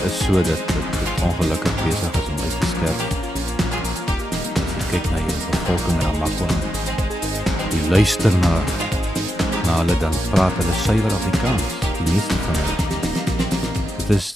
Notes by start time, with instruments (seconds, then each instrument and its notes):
Already playing: analog synth pad G#3 C4 D#4
0.09 violin section G#3, synth arpeggio sound D#4, closed hi-hat, cabasa
0.20 analog synth bass G#1, violin section C4 G#4, synth arpeggio sound C5, kick, closed hi-hat, cabasa
0.33 violin section G#3, synth arpeggio sound G#4, cabasa
0.44 analog synth bass G#1, violin section G#3, synth arpeggio sound D#4, snare, open hi-hat, cabasa
0.57 violin section G#3, synth arpeggio sound C4, closed hi-hat, cabasa
0.69 analog synth bass G#1, synth arpeggio sound G#3, kick, snare, clap, closed hi-hat, cabasa
0.81 violin section G#3, synth arpeggio sound C5, cabasa
0.93 analog synth bass G#1, violin section G#3, synth arpeggio sound G#4, kick, clap, open hi-hat, cabasa
1.05 violin section G#3 F4, synth arpeggio sound D#4, closed hi-hat, cabasa
1.18 analog synth bass G#1, violin section G#3, synth arpeggio sound C5, kick, closed hi-hat, cabasa
1.30 violin section G#3, synth arpeggio sound G#4, cabasa
1.41 analog synth bass G#1, synth arpeggio sound D#4, snare, open hi-hat, cabasa
1.54 violin section G#3, synth arpeggio sound C4, closed hi-hat, cabasa
1.66 analog synth bass G#2, synth arpeggio sound G#3, violin section G#3, kick, snare, clap, closed hi-hat, cabasa
1.78 violin section D#4 G4, synth arpeggio sound C5, closed hi-hat, cabasa
1.90 analog synth bass G#2, violin section G#3, synth arpeggio sound G#4, open hi-hat, cabasa
2.02 violin section G#3, synth arpeggio sound D#4, closed hi-hat, cabasa
2.14 analog synth bass A#1, analog synth pad F3 A#3 C#4, violin section C#4 A#4, synth arpeggio sound A#4, kick, closed hi-hat, cabasa
2.26 violin section A#3, synth arpeggio sound F4, cabasa
2.38 analog synth bass A#1, violin section A#3, synth arpeggio sound C#4, open hi-hat, cabasa
2.50 synth arpeggio sound A#3, violin section A#3, closed hi-hat, cabasa
2.62 analog synth bass A#1, synth arpeggio sound F3, kick, snare, clap, closed hi-hat, cabasa
2.75 violin section A#3, synth arpeggio sound A#4, cabasa
2.86 analog synth bass A#1, violin section A#3, synth arpeggio sound F4, open hi-hat, cabasa
2.99 violin section A#3 G4, synth arpeggio sound C#4, closed hi-hat, cabasa
3.11 analog synth bass A#1, violin section A#3, synth arpeggio sound A#4, kick, closed hi-hat, cabasa
3.23 violin section A#3, synth arpeggio sound F4, cabasa
3.35 analog synth bass A#1, synth arpeggio sound C#4, open hi-hat, cabasa
3.47 synth arpeggio sound A#3, violin section A#3, closed hi-hat, cabasa
3.59 analog synth bass A#1, synth arpeggio sound F3, violin section A#3, kick, snare, clap, closed hi-hat, cabasa
3.71 violin section F4 G#4, synth arpeggio sound A#4, closed hi-hat, cabasa
3.84 analog synth bass A#1, violin section A#3, synth arpeggio sound F4, open hi-hat, cabasa
3.96 violin section A#3, synth arpeggio sound C#4, closed hi-hat, cabasa
4.08 analog synth bass D#1, analog synth pad G3 D#4, violin section D#4 G4, synth arpeggio sound A#4, kick, closed hi-hat, cabasa
4.19 violin section A#3, synth arpeggio sound G4, cabasa
4.32 analog synth bass D#1, violin section A#3, synth arpeggio sound D#4, snare, open hi-hat, cabasa
4.44 synth arpeggio sound A#3, violin section A#3, closed hi-hat, cabasa
4.56 analog synth bass D#1, synth arpeggio sound G3, kick, snare, clap, closed hi-hat, cabasa
4.68 violin section A#3, synth arpeggio sound A#4, cabasa
4.80 analog synth bass D#1, violin section A#3, synth arpeggio sound G4, kick, clap, open hi-hat, cabasa
4.92 violin section G3 D#4, synth arpeggio sound D#4, closed hi-hat, cabasa
5.04 analog synth bass D#1, violin section A#3, synth arpeggio sound A#4, kick, closed hi-hat, cabasa
5.17 violin section A#3, synth arpeggio sound G4, cabasa
5.28 analog synth bass D#1, synth arpeggio sound A#4, snare, open hi-hat, cabasa
5.40 violin section A#3, synth arpeggio sound A#4, closed hi-hat, cabasa
5.53 analog synth bass A#1, violin section A#3, synth arpeggio sound G5, kick, snare, clap, closed hi-hat, cabasa
5.65 violin section C4, synth arpeggio sound G5, closed hi-hat, cabasa
5.77 analog synth bass A#1, synth arpeggio sound G3, violin section A#3, open hi-hat, cabasa
5.89 violin section A#3, synth arpeggio sound G5, closed hi-hat, cabasa
6.01 analog synth bass G#1, analog synth pad G#3 C4, violin section C4 D#4, synth arpeggio sound C5, kick, closed hi-hat, cabasa
6.14 violin section G#3, synth arpeggio sound G#4, cabasa
6.25 analog synth bass G#1, violin section G#3, synth arpeggio sound D#4, open hi-hat, cabasa
6.38 violin section G#3, synth arpeggio sound C4, closed hi-hat, cabasa
6.50 analog synth bass G#1, synth arpeggio sound G#3, kick, snare, clap, closed hi-hat, cabasa
6.61 violin section G#3, synth arpeggio sound C5, cabasa
6.74 analog synth bass G#1, violin section G#3, synth arpeggio sound G#4, open hi-hat, cabasa
6.86 violin section G#3 C4, synth arpeggio sound D#4, closed hi-hat, cabasa
6.98 analog synth bass G#1, violin section G#3, synth arpeggio sound C5, kick, closed hi-hat, cabasa
7.10 violin section G#3, synth arpeggio sound G#4, cabasa
7.22 analog synth bass G#1, synth arpeggio sound D#4, open hi-hat, cabasa
7.34 violin section G#3, synth arpeggio sound C4, closed hi-hat, cabasa
7.46 analog synth bass G#1, synth arpeggio sound G#3, violin section G#3, kick, snare, clap, closed hi-hat, cabasa
7.59 violin section G#3 C4, synth arpeggio sound C5, closed hi-hat, cabasa
7.71 analog synth bass G#1, violin section G#3, synth arpeggio sound G#4, open hi-hat, cabasa
7.83 violin section G#3, synth arpeggio sound D#4, closed hi-hat, cabasa
7.95 analog synth bass G#1, violin section C4 G#4, synth arpeggio sound C5, kick, closed hi-hat, cabasa
8.07 violin section G#3, synth arpeggio sound G#4, cabasa
8.19 analog synth bass G#1, violin section G#3, synth arpeggio sound D#4, snare, open hi-hat, cabasa
8.31 violin section G#3, synth arpeggio sound C4, closed hi-hat, cabasa
8.43 analog synth bass G#1, synth arpeggio sound G#3, kick, snare, clap, closed hi-hat, cabasa
8.55 violin section G#3, synth arpeggio sound C5, cabasa
8.68 analog synth bass G#1, violin section G#3, synth arpeggio sound G#4, kick, clap, open hi-hat, cabasa
8.79 violin section G#3 F4, synth arpeggio sound D#4, closed hi-hat, cabasa
8.92 analog synth bass G#1, violin section G#3, synth arpeggio sound C5, kick, closed hi-hat, cabasa
9.03 violin section G#3, synth arpeggio sound G#4, cabasa
9.16 analog synth bass G#1, synth arpeggio sound D#4, snare, open hi-hat, cabasa
9.28 violin section G#3, synth arpeggio sound C4, closed hi-hat, cabasa
9.40 analog synth bass G#2, synth arpeggio sound G#3, violin section G#3, kick, snare, clap, closed hi-hat, cabasa
9.52 violin section D#4 G4, synth arpeggio sound C5, closed hi-hat, cabasa
9.64 analog synth bass G#2, violin section G#3, synth arpeggio sound G#4, open hi-hat, cabasa
9.76 violin section G#3, synth arpeggio sound D#4, closed hi-hat, cabasa
9.88 analog synth bass A#1, analog synth pad F3 A#3 C#4, violin section C#4 A#4, synth arpeggio sound A#4, kick, closed hi-hat, cabasa
10.00 violin section A#3, synth arpeggio sound F4, cabasa
10.12 analog synth bass A#1, violin section A#3, synth arpeggio sound C#4, open hi-hat, cabasa
10.25 violin section A#3, synth arpeggio sound A#3, closed hi-hat, cabasa
10.36 analog synth bass A#1, synth arpeggio sound F3, kick, snare, clap, closed hi-hat, cabasa
10.49 violin section A#3, synth arpeggio sound A#4, cabasa
10.61 analog synth bass A#1, violin section A#3, synth arpeggio sound F4, open hi-hat, cabasa
10.72 violin section A#3 G4, synth arpeggio sound C#4, closed hi-hat, cabasa
10.85 analog synth bass A#1, violin section A#3, synth arpeggio sound A#4, kick, closed hi-hat, cabasa
10.97 violin section A#3, synth arpeggio sound F4, cabasa
11.09 analog synth bass A#1, synth arpeggio sound C#4, open hi-hat, cabasa
11.21 violin section A#3, synth arpeggio sound A#3, closed hi-hat, cabasa
11.34 analog synth bass A#1, synth arpeggio sound F3, violin section A#3, kick, snare, clap, closed hi-hat, cabasa
11.45 violin section F4 G#4, synth arpeggio sound A#4, closed hi-hat, cabasa
11.58 analog synth bass A#1, violin section A#3, synth arpeggio sound F4, open hi-hat, cabasa
11.69 violin section A#3, synth arpeggio sound C#4, closed hi-hat, cabasa
11.82 analog synth bass D#1, analog synth pad G3 D#4, violin section D#4 G4, synth arpeggio sound A#4, kick, closed hi-hat, cabasa
11.94 violin section A#3, synth arpeggio sound G4, cabasa
12.06 analog synth bass D#1, violin section A#3, synth arpeggio sound D#4, snare, open hi-hat, cabasa
12.18 violin section A#3, synth arpeggio sound A#3, closed hi-hat, cabasa
12.31 analog synth bass D#1, synth arpeggio sound G3, kick, snare, clap, closed hi-hat, cabasa
12.42 violin section A#3, synth arpeggio sound A#4, closed hi-hat, cabasa
12.54 analog synth bass D#1, violin section A#3, synth arpeggio sound G4, kick, clap, open hi-hat, cabasa
12.67 violin section G3 D#4, synth arpeggio sound D#4, closed hi-hat, cabasa
12.79 analog synth bass D#1, violin section A#3, synth arpeggio sound A#4, kick, snare, closed hi-hat, cabasa
12.91 violin section A#3, synth arpeggio sound G4, snare, closed hi-hat, cabasa
13.03 analog synth bass D#1, synth arpeggio sound D#4, snare, open hi-hat, cabasa
13.15 violin section A#3, synth arpeggio sound A#3, snare, closed hi-hat, cabasa
13.27 analog synth bass A#1, synth arpeggio sound G3, violin section A#3, kick, snare, closed hi-hat, cabasa
13.39 violin section C4, synth arpeggio sound A#4, snare, closed hi-hat, cabasa
13.51 analog synth bass A#1, violin section A#3, synth arpeggio sound G4, snare, open hi-hat, cabasa
13.63 violin section A#3, synth arpeggio sound D#4, snare, closed hi-hat, cabasa
13.75 analog synth bass G#1, analog synth pad G#3 C4 D#4, kick, closed hi-hat, crash, cabasa
13.88 cabasa
13.99 analog synth bass G#1, closed hi-hat, cabasa
14.12 closed hi-hat, cabasa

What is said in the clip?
is so dat dit dit ongelukkig besig is om uit te sterf. As jy kyk na jou bevolking in Namakwaland, jy luister na na hulle dan praat hulle suiwer Afrikaans, die meeste van hulle. Dit is